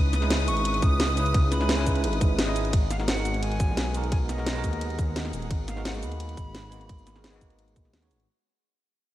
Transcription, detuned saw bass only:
Already playing: C#2
0.48 G#1
0.82 C#2
2.04 G#1
2.21 G#1
2.73 G#1
3.69 B1
4.64 D#2
5.33 D#1
5.51 G#1
6.03 D#2
6.37 G#1
7.76 A#1
7.93 D#2
8.11 G#1

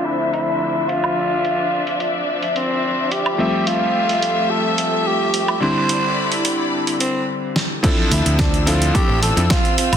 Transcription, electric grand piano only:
Already playing: D3 F3 A3 C4 E5
3.38 F3 G3 A3 C4 E5
5.60 D3 G3 C4 D4 E4
7.83 F3 C4 D4 E4 A4
8.66 F3 C4 D4 E4 A4
9.37 F3 C4 D4 E4 A4

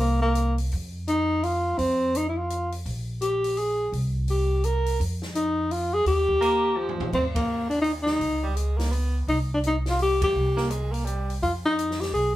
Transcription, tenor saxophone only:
0.00 A#3
0.22 A#3
1.08 D#4
1.44 F4
1.78 C4
2.17 D#4
2.29 E4
2.38 F4
3.21 G4
3.58 G#4
4.30 G4
4.65 A#4
5.35 D#4
5.72 F4
5.94 G#4
6.07 G4
7.14 C4
7.35 A#3
7.70 D4
7.81 D#4
8.02 D#4
9.29 D#4
9.54 D4
9.66 D#4
9.89 F4
10.02 G4
10.23 G4
11.43 F4
11.65 D#4
12.00 G4
12.13 G#4

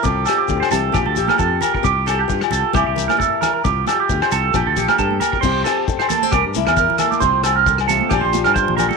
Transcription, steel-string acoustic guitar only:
0.03 C3 C4 F4 A4, muted steel-string acoustic guitar stroke
0.28 G4
0.49 D3
0.71 C3
0.92 A#2 F4
1.17 G4
1.39 F3 F4
1.83 C3 F4
2.06 G4
2.28 F3 F4
2.73 C3 E4
2.96 A#4
3.17 G3 E4
3.64 C3 F4
3.88 G4
4.11 F3 F4
4.55 A#2 F4
4.77 G4
5.43 C3 F3 C4 F4 G4
5.66 muted steel-string acoustic guitar stroke
5.88 F3 A4
6.10 A#3
6.23 C4
6.34 C3 A#4
6.56 E4
6.78 G3 A#4
7.01 A#3
7.20 C3 F3 C4 F4, muted steel-string acoustic guitar stroke
7.46 F4
7.66 D3
7.89 C3
8.11 A#2 F3 D4 F4 G4
8.34 F4
8.55 F3 G4
8.78 D4

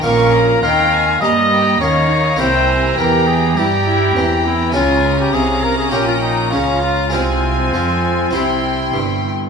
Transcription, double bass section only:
0.05 A#1
0.64 D#2
1.23 G2
1.81 D#2
2.40 C2
2.98 E2
3.58 G2
4.16 E2
4.76 C#2
5.34 C2
5.94 A#1
6.53 C#2
7.13 C2
7.74 F2
8.34 C2
8.94 G1

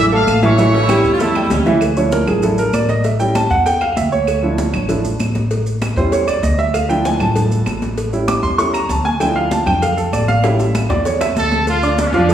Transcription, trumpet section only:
0.14 F5
0.45 C#5 C#6
11.37 A4 A5
11.68 F4 F5
12.00 D4 D5
12.06 C#4
12.13 D4 D5

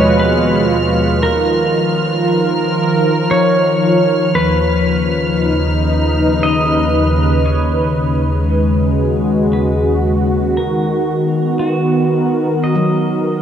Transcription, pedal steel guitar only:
Already playing: C#5
0.19 B4
1.23 A#4
3.31 C#5
4.35 B4
6.43 D#5
7.46 C#5
9.53 B4
10.57 A#4
11.59 F#4
12.64 D#5

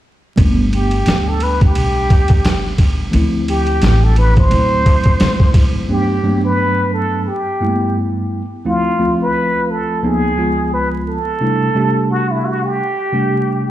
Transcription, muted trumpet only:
0.74 G4
1.28 A4
1.43 B4
1.63 G4
3.49 G4
4.04 A4
4.18 B4
4.38 C5
5.91 G4
6.45 B4
6.93 A4
7.27 G4
8.68 F4
9.22 B4
9.71 A4
10.06 G#4
10.73 B4
11.08 A4
12.10 F#4
12.31 E4
12.45 F#4
12.65 G4

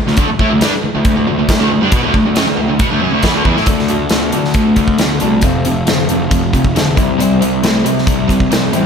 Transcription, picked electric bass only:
0.07 D2
0.18 D2
0.29 muted picked electric bass stroke
0.40 A2
0.50 D2
0.62 G2
0.73 muted picked electric bass stroke
0.84 muted picked electric bass stroke
0.95 D2
1.05 D2
1.18 D2
1.29 D2
1.38 D2
1.49 D2
1.61 D2
1.71 D2
1.82 G2
1.92 B2
2.04 D2
2.14 D2
2.26 D2
2.36 F#2
2.47 D2
2.58 D2
2.70 D2
2.80 B2
2.91 D2
3.02 F#2
3.12 D2
3.23 E2
3.35 D2
3.45 E2
3.56 A2
3.67 D2
4.11 D2
4.33 D2
4.54 D2
5.00 D2
5.22 C2
5.43 F1
5.88 F1
6.10 F1
6.31 F1
6.75 F1
6.97 C2
7.20 C2
7.64 C2
7.86 C2
8.07 C2
8.51 C2
8.73 A1

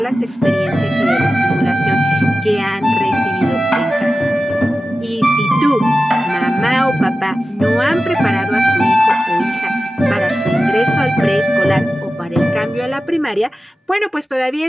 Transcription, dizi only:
0.42 D5
0.67 G5
0.73 E5
1.03 G5
1.33 G5
1.63 G5
2.82 A5
3.07 A5
3.12 G5
3.38 G5
3.42 E5
3.90 D5
4.01 D5
5.22 D6
5.51 C6
5.81 A5
6.28 G5
6.40 G5
7.60 D5
7.90 E5
8.15 A5
8.19 G5
8.50 G5
8.80 A5
9.33 A5
9.40 G5
9.99 D5
10.06 C5
10.16 D5
10.30 E5
10.60 G5
11.20 D5
12.37 D5

